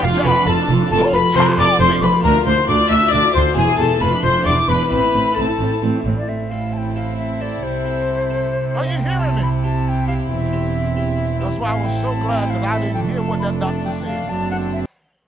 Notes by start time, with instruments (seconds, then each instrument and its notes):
Already playing: harpsichord A3 D4 F4
0.03 double bass section F1, cello section F2, harpsichord F2, viola section F4, violin section F4 F5, flute F5
0.15 viola section D4
0.25 double bass section F1, harpsichord F2, cello section F2, viola section F4, violin section B4 B5, flute B5
0.36 viola section D4
0.47 double bass section F1, harpsichord F2, cello section F2, viola section F4, violin section A4 A5, flute A5
0.59 viola section D4
0.69 double bass section F1, harpsichord F2, cello section F2, viola section F4
0.80 viola section D4
0.87 harpsichord C4 F4
0.91 double bass section F1, harpsichord F2, cello section F2, viola section A4, violin section A4 A5, flute A5
1.01 viola section F4
1.13 double bass section F1, cello section F2, harpsichord F2, viola section A4, violin section B4 B5, flute B5
1.24 viola section F4
1.35 double bass section F1, harpsichord F2, cello section F2, viola section A4, violin section C5 C6, flute C6
1.46 viola section F4
1.57 double bass section F1, harpsichord F2, cello section F2, viola section A4, violin section D5 D6, flute D6
1.69 viola section F4
1.79 double bass section F1, harpsichord F2, cello section F2, viola section A4, violin section C5 C6, flute C6
1.91 viola section F4
2.02 double bass section F1, cello section F2, harpsichord F2, viola section A4, violin section B4 B5, flute D6
2.06 flute B5
2.12 viola section F4
2.19 harpsichord A#3 D4 F4
2.23 harpsichord D2, cello section D2, double bass section D2, viola section D4, violin section A#4 A#5, flute A#5
2.34 viola section F4
2.46 cello section D2, harpsichord D2, double bass section D2, viola section D4, violin section C5 C6, flute C6
2.57 viola section F4
2.67 harpsichord D2, cello section D2, double bass section D2, viola section D4, violin section D5 D6, flute D6
2.79 viola section F4
2.90 harpsichord D2, double bass section D2, cello section D2, viola section D4, violin section E5 E6, flute E6
3.02 viola section F4
3.11 cello section D2, harpsichord D2, double bass section D2, viola section D4, violin section D5 D6, flute D6
3.23 viola section F4
3.34 harpsichord D2, cello section D2, double bass section D2, viola section D4, violin section C5 C6, flute C6
3.45 viola section F4
3.52 harpsichord B3 E4, viola section G#4
3.56 double bass section E1, harpsichord E2, cello section E2, violin section G#4 G#5, flute G#5
3.68 viola section E4
3.79 double bass section E1, cello section E2, harpsichord E2, viola section G#4, violin section A4 A5, flute A5
3.90 viola section E4
3.97 harpsichord A3 D4 A4, viola section F4
4.01 double bass section F1, harpsichord F2, cello section F2, violin section B4 B5, flute B5
4.12 viola section D4
4.23 double bass section F1, harpsichord F2, cello section F2, viola section F4, violin section C5 C6, flute C6
4.35 viola section D4
4.42 harpsichord B3 E4 G#4
4.46 double bass section E1, harpsichord E2, cello section E2, viola section D4, violin section D5 D6, flute D6
4.57 viola section E4
4.68 double bass section E1, harpsichord E2, cello section E2, viola section D4, violin section B4 B5, flute B5
4.80 viola section E4
4.87 harpsichord C4 E4 A4, violin section B4
4.91 double bass section A1, harpsichord A2, cello section A2, viola section C4, flute B5, violin section B5
5.03 viola section E4
5.13 double bass section A1, harpsichord A2, cello section A2, viola section C4
5.26 viola section E4
5.36 double bass section A1, harpsichord A2, cello section A2, viola section C4, violin section A4 A5, flute B5
5.41 flute A5
5.48 viola section E4
5.59 double bass section A1, harpsichord A2, cello section A2, viola section C4
5.72 viola section E4
5.82 double bass section A1, harpsichord A2, cello section A2, viola section C4
5.94 viola section E4
6.05 double bass section A1, harpsichord A2, cello section A2, viola section C4
6.17 viola section E4, flute D5
6.28 double bass section A1, harpsichord A2, cello section A2, viola section C4, violin section E4 A4, flute E5
6.50 harpsichord C4 E4 A4, flute F5
6.73 flute A5
6.78 flute G5
6.96 harpsichord C4 E4 A4, flute F5
7.17 flute E5
7.41 harpsichord C4 E4 A4, flute D5
7.62 double bass section C2, harpsichord C3, cello section C3, flute C5
7.85 harpsichord C4 E4 A4
8.30 harpsichord C4 E4 A4
8.74 harpsichord C4 E4 A4
8.87 flute F5
8.96 viola section C4, violin section E4 G4, flute G5
9.19 harpsichord C4 E4 G4, flute A5
9.42 flute B5
9.63 harpsichord C4 E4 G4, flute A5
9.85 flute G5 A5
10.07 harpsichord C4 E4 G4, flute F5
10.30 double bass section E1, harpsichord E2, cello section E2, flute E5
10.52 harpsichord C4 E4 G4
10.96 harpsichord C4 E4 G4
11.40 harpsichord C4 E4 G4
11.62 double bass section A1, cello section A2, harpsichord A2, viola section C4, violin section E4 A4, flute F5
11.84 harpsichord C4 E4 A4, flute G5
12.07 flute A5
12.29 harpsichord C4 E4 A4, flute G5
12.50 flute F5
12.73 harpsichord C4 E4 A4, flute E5
12.94 double bass section F1, harpsichord F2, cello section F2, viola section A3, violin section D4, flute G5
13.17 harpsichord A3 D4 A4, flute A5
13.40 flute B5
13.62 harpsichord A3 D4 A4, flute A5
13.85 flute G5
14.07 harpsichord A3 D4 A4, flute F5
14.29 double bass section F#1, cello section F#2, harpsichord F#2, viola section C4, violin section A4, flute A5
14.51 harpsichord C4 D4 A4, flute F#5
14.73 flute E5